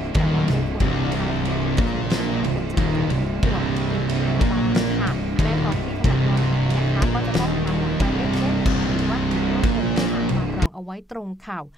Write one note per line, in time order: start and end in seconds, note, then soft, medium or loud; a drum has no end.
0.00 0.13 C1 medium
0.14 0.46 D#1 loud
0.14 0.48 D#2 medium
0.14 0.48 D#3 medium
0.14 kick loud
0.14 ride loud
0.47 0.78 C1 medium
0.47 0.75 C2 medium
0.47 snare soft
0.47 ride medium
0.80 1.75 C1 loud
0.80 1.78 C2 medium
0.80 1.79 C3 loud
0.80 kick loud
0.80 ride loud
1.12 ride medium
1.45 ride loud
1.77 2.40 A#1 medium
1.77 2.44 A#2 loud
1.77 2.45 A#3 loud
1.77 kick loud
1.77 ride medium
2.10 snare loud
2.10 ride loud
2.42 2.74 C1 medium
2.42 2.71 C2 medium
2.42 ride medium
2.77 3.07 D#1 medium
2.77 3.09 D#2 loud
2.77 3.10 D#3 loud
2.77 kick loud
2.77 ride loud
3.08 3.39 C1 medium
3.08 3.37 C2 medium
3.08 ride medium
3.42 4.36 C1 medium
3.42 4.40 C2 medium
3.42 4.40 C3 loud
3.42 kick loud
3.42 ride medium
3.76 ride medium
4.09 ride loud
4.41 5.02 A#1 loud
4.41 5.05 A#2 medium
4.41 5.06 A#3 loud
4.41 kick loud
4.41 ride medium
4.75 snare loud
4.75 ride loud
5.05 5.37 C1 medium
5.05 5.32 C2 medium
5.05 ride medium
5.38 5.69 D#1 loud
5.38 5.71 D#2 medium
5.38 5.71 D#3 loud
5.38 kick loud
5.38 ride loud
5.72 6.02 C1 medium
5.72 5.99 C2 medium
5.72 ride medium
6.04 6.98 C1 loud
6.04 7.01 C2 medium
6.04 7.01 C3 loud
6.04 kick loud
6.04 ride loud
6.37 ride medium
6.70 ride loud
7.01 7.32 A#1 loud
7.01 7.33 A#2 medium
7.01 7.34 A#3 loud
7.01 kick loud
7.01 ride medium
7.34 7.96 D#1 medium
7.34 7.99 D#2 medium
7.34 7.99 D#3 loud
7.34 snare loud
7.34 ride loud
7.67 ride medium
7.99 8.61 C1 loud
7.99 8.64 C2 loud
7.99 8.65 C3 medium
7.99 kick loud
7.99 ride loud
8.33 snare soft
8.33 ride medium
8.65 9.59 C1 medium
8.65 9.62 C2 medium
8.65 9.63 C3 loud
8.65 kick loud
8.65 crash loud
8.99 ride medium
9.31 ride loud
9.63 10.25 A#1 loud
9.63 10.28 A#2 loud
9.63 10.28 A#3 loud
9.63 kick loud
9.63 ride medium
9.96 snare loud
9.96 ride loud
10.29 10.60 C1 medium
10.29 10.56 C2 medium
10.29 ride medium
10.61 10.66 D#1 medium
10.61 10.66 D#2 medium
10.61 10.66 D#3 loud
10.61 kick loud
10.61 ride loud